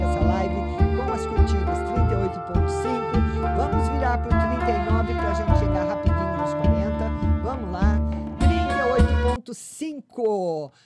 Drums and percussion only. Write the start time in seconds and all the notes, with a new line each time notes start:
0.21 tombak dum
0.51 tombak tek
0.79 tombak dum
1.08 tombak ka
1.37 tombak dum
1.68 tombak tek
1.97 tombak dum
2.26 tombak tek
2.56 tombak dum
3.13 tombak dum
3.43 tombak tek
3.73 tombak dum
4.02 tombak tek
4.31 tombak dum
4.89 tombak dum
5.19 tombak tek
5.48 tombak dum
5.77 tombak tek
6.06 tombak dum
6.65 tombak dum
6.94 tombak tek
7.24 tombak dum
7.54 tombak tek
7.83 tombak tek
7.97 tombak ka
8.12 tombak tek
8.27 tombak ka
8.41 riq, tombak dum
8.70 riq, tombak tek
8.99 riq, tombak dum
9.27 riq, tombak tek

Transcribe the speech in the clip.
essa live com as curtidas. 38.5. Vamos virar por 39 para a gente chegar rapidinho nos 40. Vamos lá. 38.5.